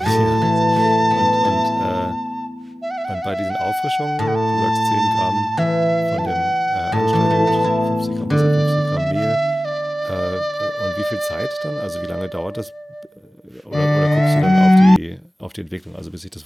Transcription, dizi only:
0.06 2.46 A5 medium
2.82 2.92 E5 medium
2.91 2.99 F#5 medium
2.98 3.06 E5 medium
3.05 3.16 F#5 medium
3.14 3.24 E5 medium
3.22 3.32 F#5 medium
3.30 3.52 E5 medium
3.50 4.21 F#5 medium
4.19 4.29 A5 medium
4.28 4.37 F#5 medium
4.35 5.60 A5 medium
5.58 6.20 E5 medium
6.18 6.28 A5 medium
6.26 6.95 F#5 medium
6.93 8.03 A5 medium
8.31 8.99 D5 medium
8.97 9.13 E5 medium
9.14 9.66 E5 medium
9.65 13.04 D5 medium
13.72 14.09 D5 medium
14.08 14.41 E5 medium
14.42 14.78 F#5 medium
14.76 14.96 A5 medium

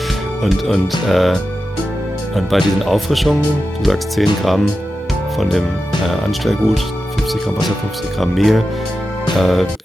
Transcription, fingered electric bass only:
0.00 1.31 B1 medium
1.36 1.74 G1 medium
1.78 2.98 A1 medium
3.02 5.06 E1 medium
5.10 6.31 D2 medium
6.35 7.98 B1 medium
8.02 8.41 G1 medium
8.44 9.65 A1 medium
9.69 9.75 E1 medium

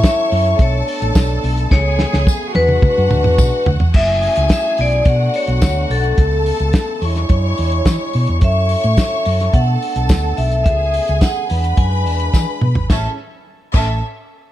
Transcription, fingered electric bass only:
0.32 0.53 F#2 loud
0.60 0.81 B1 loud
1.02 1.12 A1 loud
1.15 1.37 B1 medium
1.44 1.65 B1 loud
1.72 2.03 C#2 loud
2.14 2.24 C#2 loud
2.56 2.77 E2 loud
2.98 3.08 F#2 loud
3.12 3.22 D2 medium
3.26 3.36 E2 loud
3.39 3.50 B1 medium
3.68 3.78 D2 medium
3.81 3.92 E2 medium
3.95 4.27 F#1 loud
4.37 4.48 C#2 medium
4.79 5.00 B1 medium
5.06 5.27 B2 medium
5.48 5.59 B1 loud
5.62 5.84 D2 medium
5.90 6.11 B1 medium
6.18 6.50 C#2 loud
6.60 6.71 C#2 medium
7.02 7.23 E2 medium
7.30 7.52 F#2 medium
7.59 7.80 E2 loud
7.86 7.97 E3 medium
8.15 8.25 B2 medium
8.29 8.39 E2 medium
8.42 8.74 F#2 loud
8.84 8.95 A2 loud
9.26 9.48 F#2 medium
9.54 9.75 B2 loud
9.96 10.10 B1 medium
10.10 10.32 D2 medium
10.38 10.66 B1 medium
10.66 10.98 C#2 loud
11.09 11.19 C#2 medium
11.51 11.72 E2 loud
11.78 12.07 F#2 medium
12.07 12.28 E2 medium
12.34 12.45 E3 medium
12.62 12.73 B2 medium
12.77 12.87 G#1 medium
12.90 13.06 A1 loud
13.74 14.00 A1 loud

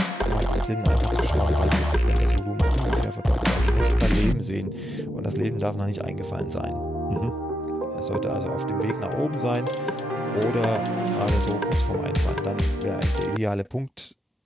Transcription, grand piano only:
4.33 4.61 A#4 medium
4.67 4.93 A#4 medium
4.99 5.26 A4 medium
5.32 5.67 G4 medium
6.19 6.37 A#4 medium
6.62 6.89 F4 medium
6.94 7.12 F4 medium
7.16 7.43 A#4 medium
7.49 7.76 G4 medium
7.81 8.08 C5 medium
8.14 8.41 C5 medium
8.46 8.74 A#4 medium
8.80 9.15 A4 medium
9.66 9.84 C5 medium
10.10 10.37 G4 medium
10.42 10.60 G4 medium
10.64 10.91 F4 medium
10.97 11.24 F4 medium
11.29 11.56 A#4 medium
11.62 11.89 A#4 medium
11.94 12.21 A4 medium
12.27 12.63 G4 medium
13.14 13.32 A#4 medium

